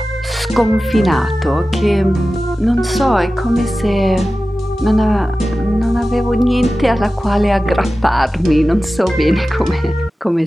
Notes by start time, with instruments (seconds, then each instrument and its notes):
Already playing: tonewheel organ A1 C5
0.33 tonewheel organ A#4
0.50 tonewheel organ C5, snare, closed hi-hat
0.71 tonewheel organ C2
0.91 tonewheel organ C#2, hollow-body jazz guitar D3 F#3, open hi-hat
0.95 hollow-body jazz guitar C4 F4
1.12 tonewheel organ D2 A4, open hi-hat
1.72 tonewheel organ F4, snare, closed hi-hat
2.15 hollow-body jazz guitar D3 F#3 C4 F4, open hi-hat
2.34 tonewheel organ A1 F4, open hi-hat
2.78 tonewheel organ F#4
2.95 snare, closed hi-hat
3.37 tonewheel organ G4, open hi-hat
3.56 tonewheel organ G1, hollow-body jazz guitar F3 A#3 D4, open hi-hat
4.17 snare, closed hi-hat
4.59 open hi-hat
4.78 tonewheel organ A#1, open hi-hat
5.40 hollow-body jazz guitar F3 A#3 D4, snare, closed hi-hat
5.82 open hi-hat
6.01 tonewheel organ G1, open hi-hat
6.63 hollow-body jazz guitar F3 A#3 D4, snare, closed hi-hat
7.04 open hi-hat
7.23 tonewheel organ A#1, open hi-hat
7.66 hollow-body jazz guitar F3 A#3 D4
7.84 snare, closed hi-hat
8.27 tonewheel organ F#1, open hi-hat
8.45 tonewheel organ A#1, hollow-body jazz guitar F3 A#3 D4, ride
8.87 tonewheel organ A#1
9.06 tonewheel organ C2 C5, hi-hat pedal, ride
9.48 tonewheel organ A4, ride
9.66 tonewheel organ D2, ride
9.71 tonewheel organ A#4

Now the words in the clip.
sconfinato che non so, è come se non, a, non, avevo niente alla quale aggrapparmi, non so bene come, come